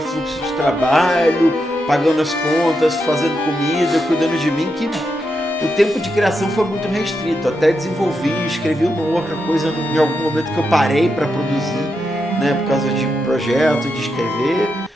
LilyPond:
<<
  \new Staff \with { instrumentName = "Violin" } { \time 4/4 \key c \minor \tempo 4 = 81 r8 g''16 f''16 ees''16 d''8 c''16 b'8. c''16 d''8 ees''16 f''16 | g''8 aes''16 g''16 f''8 ees''16 d''16 c''16 bes'8 c''16 ees''4 | f''8 g''16 f''16 ees''16 d''8 c''16 bes'8. c''16 d''8 ees''16 f''16 | bes''2 aes''16 g''16 f''16 ees''4~ ees''16 |
\key f \minor f''4 aes''4 des'''4 c'''8 g''8 | }
  \new Staff \with { instrumentName = "Violin" } { \time 4/4 \key c \minor c''8 bes'16 aes'16 g'4 g'16 aes'16 g'16 ees'16 f'4 | g'4 aes'8 g'8 ees'4 f'8 g'16 aes'16 | f'4 g'8 f'8 d'2 | ees'2 ees'8 f'8 g'4 |
\key f \minor aes'4 c''4 bes'8 aes'8 g'4 | }
  \new Staff \with { instrumentName = "Viola" } { \time 4/4 \key c \minor c'8 d'8 c'8 bes8 b8 ees'8 d'8 c'8 | b8 d'8 c'8 b8 c'8 d'8 c'8 bes8 | aes4 g4 f2 | g4 bes4 aes4 g4 |
\key f \minor aes2 bes8 des'16 ees'16 e'4 | }
  \new Staff \with { instrumentName = "Cello" } { \clef bass \time 4/4 \key c \minor r1 | r1 | aes,8 bes,8 c4 d8 c8 bes,8 aes,8 | ees8 f16 ees16 d16 c8 bes,16 aes,8. bes,16 c8 d16 ees16 |
\key f \minor f8 g16 f16 ees16 des8 c16 bes,8. c16 e8 f16 g16 | }
>>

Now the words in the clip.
fluxo de trabalho, pagando as contas, fazendo comida, cuidando de mim, que o tempo de criação foi muito restrito. Até desenvolvi, escrevi uma outra coisa em algum momento que eu parei para produzir, né, por causa de projeto, de escrever.